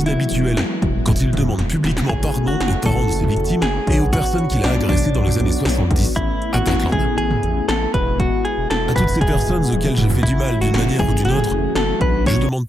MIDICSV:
0, 0, Header, 1, 6, 480
1, 0, Start_track
1, 0, Tempo, 508475
1, 58, Time_signature, 4, 2, 24, 8
1, 11791, End_track
2, 0, Start_track
2, 0, Title_t, "Clean electric guitar"
2, 0, Program_c, 0, 27
2, 58, Note_on_c, 0, 64, 85
2, 1460, Note_off_c, 0, 64, 0
2, 1977, Note_on_c, 0, 68, 108
2, 2333, Note_off_c, 0, 68, 0
2, 2337, Note_on_c, 0, 66, 101
2, 2696, Note_off_c, 0, 66, 0
2, 2700, Note_on_c, 0, 69, 106
2, 3416, Note_off_c, 0, 69, 0
2, 3420, Note_on_c, 0, 68, 109
2, 3893, Note_off_c, 0, 68, 0
2, 3897, Note_on_c, 0, 66, 106
2, 4379, Note_on_c, 0, 62, 89
2, 4392, Note_off_c, 0, 66, 0
2, 4605, Note_off_c, 0, 62, 0
2, 4616, Note_on_c, 0, 62, 83
2, 5539, Note_off_c, 0, 62, 0
2, 5816, Note_on_c, 0, 64, 91
2, 6151, Note_off_c, 0, 64, 0
2, 6176, Note_on_c, 0, 66, 92
2, 6531, Note_off_c, 0, 66, 0
2, 6534, Note_on_c, 0, 68, 91
2, 6764, Note_off_c, 0, 68, 0
2, 6775, Note_on_c, 0, 68, 109
2, 7250, Note_off_c, 0, 68, 0
2, 7254, Note_on_c, 0, 69, 107
2, 7491, Note_off_c, 0, 69, 0
2, 7495, Note_on_c, 0, 71, 105
2, 7719, Note_off_c, 0, 71, 0
2, 7737, Note_on_c, 0, 66, 107
2, 7974, Note_on_c, 0, 68, 96
2, 7985, Note_off_c, 0, 66, 0
2, 8211, Note_off_c, 0, 68, 0
2, 8214, Note_on_c, 0, 69, 103
2, 8451, Note_off_c, 0, 69, 0
2, 8455, Note_on_c, 0, 71, 95
2, 8691, Note_off_c, 0, 71, 0
2, 8694, Note_on_c, 0, 68, 91
2, 9378, Note_off_c, 0, 68, 0
2, 9658, Note_on_c, 0, 64, 91
2, 9993, Note_off_c, 0, 64, 0
2, 10019, Note_on_c, 0, 66, 89
2, 10380, Note_on_c, 0, 68, 92
2, 10389, Note_off_c, 0, 66, 0
2, 10610, Note_off_c, 0, 68, 0
2, 10621, Note_on_c, 0, 68, 104
2, 11097, Note_off_c, 0, 68, 0
2, 11101, Note_on_c, 0, 69, 102
2, 11338, Note_off_c, 0, 69, 0
2, 11342, Note_on_c, 0, 71, 103
2, 11563, Note_off_c, 0, 71, 0
2, 11582, Note_on_c, 0, 73, 116
2, 11791, Note_off_c, 0, 73, 0
2, 11791, End_track
3, 0, Start_track
3, 0, Title_t, "Analog polysynth"
3, 0, Program_c, 1, 90
3, 1977, Note_on_c, 1, 66, 74
3, 1978, Note_on_c, 1, 61, 62
3, 1978, Note_on_c, 1, 64, 63
3, 1979, Note_on_c, 1, 57, 69
3, 3624, Note_off_c, 1, 61, 0
3, 3624, Note_off_c, 1, 64, 0
3, 3624, Note_off_c, 1, 66, 0
3, 3625, Note_off_c, 1, 57, 0
3, 3656, Note_on_c, 1, 66, 78
3, 3657, Note_on_c, 1, 59, 69
3, 3657, Note_on_c, 1, 62, 62
3, 3657, Note_on_c, 1, 73, 65
3, 5779, Note_off_c, 1, 59, 0
3, 5779, Note_off_c, 1, 62, 0
3, 5779, Note_off_c, 1, 66, 0
3, 5779, Note_off_c, 1, 73, 0
3, 5817, Note_on_c, 1, 61, 64
3, 5818, Note_on_c, 1, 57, 68
3, 5818, Note_on_c, 1, 59, 65
3, 5818, Note_on_c, 1, 64, 78
3, 7464, Note_off_c, 1, 57, 0
3, 7464, Note_off_c, 1, 59, 0
3, 7464, Note_off_c, 1, 61, 0
3, 7464, Note_off_c, 1, 64, 0
3, 7497, Note_on_c, 1, 56, 71
3, 7498, Note_on_c, 1, 59, 64
3, 7498, Note_on_c, 1, 64, 64
3, 7498, Note_on_c, 1, 66, 77
3, 9620, Note_off_c, 1, 56, 0
3, 9620, Note_off_c, 1, 59, 0
3, 9620, Note_off_c, 1, 64, 0
3, 9620, Note_off_c, 1, 66, 0
3, 9657, Note_on_c, 1, 61, 64
3, 9657, Note_on_c, 1, 64, 62
3, 9658, Note_on_c, 1, 57, 68
3, 9658, Note_on_c, 1, 66, 75
3, 11304, Note_off_c, 1, 57, 0
3, 11304, Note_off_c, 1, 61, 0
3, 11304, Note_off_c, 1, 64, 0
3, 11304, Note_off_c, 1, 66, 0
3, 11338, Note_on_c, 1, 59, 72
3, 11338, Note_on_c, 1, 62, 63
3, 11338, Note_on_c, 1, 66, 79
3, 11791, Note_off_c, 1, 59, 0
3, 11791, Note_off_c, 1, 62, 0
3, 11791, Note_off_c, 1, 66, 0
3, 11791, End_track
4, 0, Start_track
4, 0, Title_t, "String machine"
4, 0, Program_c, 2, 50
4, 0, Note_on_c, 2, 52, 73
4, 0, Note_on_c, 2, 54, 74
4, 0, Note_on_c, 2, 56, 73
4, 0, Note_on_c, 2, 59, 73
4, 0, Note_on_c, 2, 66, 88
4, 1939, Note_off_c, 2, 52, 0
4, 1940, Note_off_c, 2, 59, 0
4, 1956, Note_off_c, 2, 54, 0
4, 1956, Note_off_c, 2, 56, 0
4, 1956, Note_off_c, 2, 66, 0
4, 9656, Note_on_c, 2, 64, 74
4, 9657, Note_on_c, 2, 52, 78
4, 9657, Note_on_c, 2, 54, 73
4, 9657, Note_on_c, 2, 57, 74
4, 9657, Note_on_c, 2, 66, 86
4, 11320, Note_off_c, 2, 52, 0
4, 11320, Note_off_c, 2, 57, 0
4, 11337, Note_on_c, 2, 50, 78
4, 11337, Note_on_c, 2, 59, 74
4, 11791, Note_off_c, 2, 50, 0
4, 11791, Note_off_c, 2, 54, 0
4, 11791, Note_off_c, 2, 59, 0
4, 11791, Note_off_c, 2, 64, 0
4, 11791, Note_off_c, 2, 66, 0
4, 11791, End_track
5, 0, Start_track
5, 0, Title_t, "Analog synth bass"
5, 0, Program_c, 3, 38
5, 0, Note_on_c, 3, 28, 98
5, 153, Note_off_c, 3, 28, 0
5, 297, Note_on_c, 3, 28, 101
5, 549, Note_off_c, 3, 28, 0
5, 776, Note_on_c, 3, 28, 99
5, 945, Note_off_c, 3, 28, 0
5, 1017, Note_on_c, 3, 28, 103
5, 1185, Note_off_c, 3, 28, 0
5, 1255, Note_on_c, 3, 28, 105
5, 1424, Note_off_c, 3, 28, 0
5, 1496, Note_on_c, 3, 28, 102
5, 1664, Note_off_c, 3, 28, 0
5, 1737, Note_on_c, 3, 28, 105
5, 1905, Note_off_c, 3, 28, 0
5, 1977, Note_on_c, 3, 30, 108
5, 2145, Note_off_c, 3, 30, 0
5, 2336, Note_on_c, 3, 30, 95
5, 2421, Note_off_c, 3, 30, 0
5, 2456, Note_on_c, 3, 30, 104
5, 2625, Note_off_c, 3, 30, 0
5, 2696, Note_on_c, 3, 30, 101
5, 2865, Note_off_c, 3, 30, 0
5, 2936, Note_on_c, 3, 30, 116
5, 3105, Note_off_c, 3, 30, 0
5, 3176, Note_on_c, 3, 30, 104
5, 3344, Note_off_c, 3, 30, 0
5, 3417, Note_on_c, 3, 30, 103
5, 3585, Note_off_c, 3, 30, 0
5, 3656, Note_on_c, 3, 35, 102
5, 3992, Note_off_c, 3, 35, 0
5, 4258, Note_on_c, 3, 35, 93
5, 4342, Note_off_c, 3, 35, 0
5, 4378, Note_on_c, 3, 35, 101
5, 4546, Note_off_c, 3, 35, 0
5, 4616, Note_on_c, 3, 35, 107
5, 4784, Note_off_c, 3, 35, 0
5, 4857, Note_on_c, 3, 35, 103
5, 5025, Note_off_c, 3, 35, 0
5, 5097, Note_on_c, 3, 35, 96
5, 5265, Note_off_c, 3, 35, 0
5, 5337, Note_on_c, 3, 35, 112
5, 5505, Note_off_c, 3, 35, 0
5, 5576, Note_on_c, 3, 35, 102
5, 5744, Note_off_c, 3, 35, 0
5, 5817, Note_on_c, 3, 33, 106
5, 5985, Note_off_c, 3, 33, 0
5, 6176, Note_on_c, 3, 33, 98
5, 6261, Note_off_c, 3, 33, 0
5, 6297, Note_on_c, 3, 33, 100
5, 6465, Note_off_c, 3, 33, 0
5, 6535, Note_on_c, 3, 33, 101
5, 6704, Note_off_c, 3, 33, 0
5, 6778, Note_on_c, 3, 33, 104
5, 6946, Note_off_c, 3, 33, 0
5, 7018, Note_on_c, 3, 33, 96
5, 7186, Note_off_c, 3, 33, 0
5, 7258, Note_on_c, 3, 33, 106
5, 7426, Note_off_c, 3, 33, 0
5, 7496, Note_on_c, 3, 28, 107
5, 7832, Note_off_c, 3, 28, 0
5, 8098, Note_on_c, 3, 28, 98
5, 8182, Note_off_c, 3, 28, 0
5, 8218, Note_on_c, 3, 28, 100
5, 8386, Note_off_c, 3, 28, 0
5, 8456, Note_on_c, 3, 28, 107
5, 8625, Note_off_c, 3, 28, 0
5, 8697, Note_on_c, 3, 28, 105
5, 8865, Note_off_c, 3, 28, 0
5, 8936, Note_on_c, 3, 28, 100
5, 9105, Note_off_c, 3, 28, 0
5, 9178, Note_on_c, 3, 28, 105
5, 9346, Note_off_c, 3, 28, 0
5, 9417, Note_on_c, 3, 28, 105
5, 9585, Note_off_c, 3, 28, 0
5, 9657, Note_on_c, 3, 30, 108
5, 9825, Note_off_c, 3, 30, 0
5, 10016, Note_on_c, 3, 30, 97
5, 10101, Note_off_c, 3, 30, 0
5, 10137, Note_on_c, 3, 30, 102
5, 10305, Note_off_c, 3, 30, 0
5, 10377, Note_on_c, 3, 30, 98
5, 10545, Note_off_c, 3, 30, 0
5, 10618, Note_on_c, 3, 30, 114
5, 10786, Note_off_c, 3, 30, 0
5, 10858, Note_on_c, 3, 30, 99
5, 11026, Note_off_c, 3, 30, 0
5, 11096, Note_on_c, 3, 30, 106
5, 11265, Note_off_c, 3, 30, 0
5, 11336, Note_on_c, 3, 35, 99
5, 11672, Note_off_c, 3, 35, 0
5, 11791, End_track
6, 0, Start_track
6, 0, Title_t, "Drums"
6, 58, Note_on_c, 9, 42, 77
6, 152, Note_off_c, 9, 42, 0
6, 298, Note_on_c, 9, 42, 65
6, 392, Note_off_c, 9, 42, 0
6, 539, Note_on_c, 9, 42, 79
6, 540, Note_on_c, 9, 38, 108
6, 633, Note_off_c, 9, 42, 0
6, 634, Note_off_c, 9, 38, 0
6, 776, Note_on_c, 9, 36, 93
6, 777, Note_on_c, 9, 47, 88
6, 778, Note_on_c, 9, 42, 58
6, 871, Note_off_c, 9, 36, 0
6, 872, Note_off_c, 9, 42, 0
6, 872, Note_off_c, 9, 47, 0
6, 1017, Note_on_c, 9, 36, 100
6, 1018, Note_on_c, 9, 42, 80
6, 1111, Note_off_c, 9, 36, 0
6, 1112, Note_off_c, 9, 42, 0
6, 1256, Note_on_c, 9, 42, 69
6, 1258, Note_on_c, 9, 45, 100
6, 1350, Note_off_c, 9, 42, 0
6, 1352, Note_off_c, 9, 45, 0
6, 1497, Note_on_c, 9, 38, 60
6, 1500, Note_on_c, 9, 42, 77
6, 1592, Note_off_c, 9, 38, 0
6, 1594, Note_off_c, 9, 42, 0
6, 1737, Note_on_c, 9, 38, 88
6, 1737, Note_on_c, 9, 42, 72
6, 1831, Note_off_c, 9, 42, 0
6, 1832, Note_off_c, 9, 38, 0
6, 1856, Note_on_c, 9, 38, 89
6, 1951, Note_off_c, 9, 38, 0
6, 1977, Note_on_c, 9, 36, 120
6, 1977, Note_on_c, 9, 42, 78
6, 2071, Note_off_c, 9, 36, 0
6, 2072, Note_off_c, 9, 42, 0
6, 2217, Note_on_c, 9, 42, 68
6, 2312, Note_off_c, 9, 42, 0
6, 2459, Note_on_c, 9, 42, 80
6, 2460, Note_on_c, 9, 38, 110
6, 2553, Note_off_c, 9, 42, 0
6, 2554, Note_off_c, 9, 38, 0
6, 2696, Note_on_c, 9, 36, 93
6, 2697, Note_on_c, 9, 47, 90
6, 2698, Note_on_c, 9, 42, 60
6, 2791, Note_off_c, 9, 36, 0
6, 2792, Note_off_c, 9, 42, 0
6, 2792, Note_off_c, 9, 47, 0
6, 2937, Note_on_c, 9, 42, 80
6, 3032, Note_off_c, 9, 42, 0
6, 3056, Note_on_c, 9, 45, 90
6, 3150, Note_off_c, 9, 45, 0
6, 3176, Note_on_c, 9, 42, 69
6, 3270, Note_off_c, 9, 42, 0
6, 3416, Note_on_c, 9, 38, 125
6, 3419, Note_on_c, 9, 42, 80
6, 3511, Note_off_c, 9, 38, 0
6, 3514, Note_off_c, 9, 42, 0
6, 3656, Note_on_c, 9, 36, 108
6, 3656, Note_on_c, 9, 42, 76
6, 3750, Note_off_c, 9, 36, 0
6, 3751, Note_off_c, 9, 42, 0
6, 3897, Note_on_c, 9, 36, 116
6, 3897, Note_on_c, 9, 42, 76
6, 3991, Note_off_c, 9, 36, 0
6, 3992, Note_off_c, 9, 42, 0
6, 4138, Note_on_c, 9, 42, 67
6, 4232, Note_off_c, 9, 42, 0
6, 4377, Note_on_c, 9, 42, 78
6, 4378, Note_on_c, 9, 38, 110
6, 4471, Note_off_c, 9, 42, 0
6, 4473, Note_off_c, 9, 38, 0
6, 4616, Note_on_c, 9, 36, 91
6, 4617, Note_on_c, 9, 47, 90
6, 4618, Note_on_c, 9, 42, 59
6, 4710, Note_off_c, 9, 36, 0
6, 4712, Note_off_c, 9, 42, 0
6, 4712, Note_off_c, 9, 47, 0
6, 4857, Note_on_c, 9, 42, 83
6, 4952, Note_off_c, 9, 42, 0
6, 4976, Note_on_c, 9, 45, 88
6, 5070, Note_off_c, 9, 45, 0
6, 5096, Note_on_c, 9, 42, 72
6, 5190, Note_off_c, 9, 42, 0
6, 5336, Note_on_c, 9, 38, 126
6, 5340, Note_on_c, 9, 42, 78
6, 5431, Note_off_c, 9, 38, 0
6, 5434, Note_off_c, 9, 42, 0
6, 5576, Note_on_c, 9, 36, 111
6, 5576, Note_on_c, 9, 42, 77
6, 5670, Note_off_c, 9, 36, 0
6, 5670, Note_off_c, 9, 42, 0
6, 5817, Note_on_c, 9, 36, 112
6, 5817, Note_on_c, 9, 42, 77
6, 5911, Note_off_c, 9, 36, 0
6, 5911, Note_off_c, 9, 42, 0
6, 6058, Note_on_c, 9, 42, 67
6, 6152, Note_off_c, 9, 42, 0
6, 6298, Note_on_c, 9, 42, 82
6, 6299, Note_on_c, 9, 38, 109
6, 6392, Note_off_c, 9, 42, 0
6, 6394, Note_off_c, 9, 38, 0
6, 6536, Note_on_c, 9, 36, 88
6, 6536, Note_on_c, 9, 47, 86
6, 6537, Note_on_c, 9, 42, 62
6, 6630, Note_off_c, 9, 36, 0
6, 6630, Note_off_c, 9, 47, 0
6, 6631, Note_off_c, 9, 42, 0
6, 6777, Note_on_c, 9, 42, 81
6, 6871, Note_off_c, 9, 42, 0
6, 6895, Note_on_c, 9, 45, 86
6, 6990, Note_off_c, 9, 45, 0
6, 7015, Note_on_c, 9, 42, 69
6, 7110, Note_off_c, 9, 42, 0
6, 7256, Note_on_c, 9, 38, 125
6, 7259, Note_on_c, 9, 42, 75
6, 7350, Note_off_c, 9, 38, 0
6, 7353, Note_off_c, 9, 42, 0
6, 7496, Note_on_c, 9, 36, 105
6, 7496, Note_on_c, 9, 42, 77
6, 7590, Note_off_c, 9, 36, 0
6, 7590, Note_off_c, 9, 42, 0
6, 7737, Note_on_c, 9, 36, 115
6, 7738, Note_on_c, 9, 42, 77
6, 7831, Note_off_c, 9, 36, 0
6, 7832, Note_off_c, 9, 42, 0
6, 7978, Note_on_c, 9, 42, 64
6, 8072, Note_off_c, 9, 42, 0
6, 8218, Note_on_c, 9, 42, 79
6, 8219, Note_on_c, 9, 38, 109
6, 8313, Note_off_c, 9, 42, 0
6, 8314, Note_off_c, 9, 38, 0
6, 8456, Note_on_c, 9, 36, 88
6, 8457, Note_on_c, 9, 45, 87
6, 8457, Note_on_c, 9, 56, 64
6, 8458, Note_on_c, 9, 42, 62
6, 8551, Note_off_c, 9, 36, 0
6, 8552, Note_off_c, 9, 42, 0
6, 8552, Note_off_c, 9, 45, 0
6, 8552, Note_off_c, 9, 56, 0
6, 8697, Note_on_c, 9, 36, 97
6, 8698, Note_on_c, 9, 42, 82
6, 8792, Note_off_c, 9, 36, 0
6, 8793, Note_off_c, 9, 42, 0
6, 8816, Note_on_c, 9, 45, 87
6, 8910, Note_off_c, 9, 45, 0
6, 8936, Note_on_c, 9, 42, 72
6, 9030, Note_off_c, 9, 42, 0
6, 9177, Note_on_c, 9, 48, 63
6, 9180, Note_on_c, 9, 42, 79
6, 9271, Note_off_c, 9, 48, 0
6, 9274, Note_off_c, 9, 42, 0
6, 9297, Note_on_c, 9, 47, 67
6, 9391, Note_off_c, 9, 47, 0
6, 9416, Note_on_c, 9, 42, 78
6, 9417, Note_on_c, 9, 45, 95
6, 9511, Note_off_c, 9, 42, 0
6, 9512, Note_off_c, 9, 45, 0
6, 9537, Note_on_c, 9, 43, 98
6, 9631, Note_off_c, 9, 43, 0
6, 9657, Note_on_c, 9, 36, 117
6, 9657, Note_on_c, 9, 42, 76
6, 9751, Note_off_c, 9, 36, 0
6, 9752, Note_off_c, 9, 42, 0
6, 9897, Note_on_c, 9, 42, 65
6, 9991, Note_off_c, 9, 42, 0
6, 10138, Note_on_c, 9, 42, 79
6, 10139, Note_on_c, 9, 38, 111
6, 10233, Note_off_c, 9, 42, 0
6, 10234, Note_off_c, 9, 38, 0
6, 10376, Note_on_c, 9, 36, 95
6, 10377, Note_on_c, 9, 47, 91
6, 10378, Note_on_c, 9, 42, 61
6, 10471, Note_off_c, 9, 36, 0
6, 10472, Note_off_c, 9, 42, 0
6, 10472, Note_off_c, 9, 47, 0
6, 10618, Note_on_c, 9, 42, 82
6, 10713, Note_off_c, 9, 42, 0
6, 10736, Note_on_c, 9, 45, 88
6, 10830, Note_off_c, 9, 45, 0
6, 10855, Note_on_c, 9, 42, 70
6, 10950, Note_off_c, 9, 42, 0
6, 11096, Note_on_c, 9, 38, 126
6, 11099, Note_on_c, 9, 42, 76
6, 11191, Note_off_c, 9, 38, 0
6, 11194, Note_off_c, 9, 42, 0
6, 11336, Note_on_c, 9, 36, 109
6, 11336, Note_on_c, 9, 42, 74
6, 11430, Note_off_c, 9, 36, 0
6, 11430, Note_off_c, 9, 42, 0
6, 11577, Note_on_c, 9, 36, 114
6, 11577, Note_on_c, 9, 42, 80
6, 11671, Note_off_c, 9, 36, 0
6, 11671, Note_off_c, 9, 42, 0
6, 11791, End_track
0, 0, End_of_file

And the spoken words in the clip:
inhabituelles quand il demande publiquement pardon aux parents de ses victimes et aux personnes qu'il a agressées dans les années 70 à Portland. À toutes ces personnes auxquelles j'ai fait du mal d'une manière ou d'une autre, je demande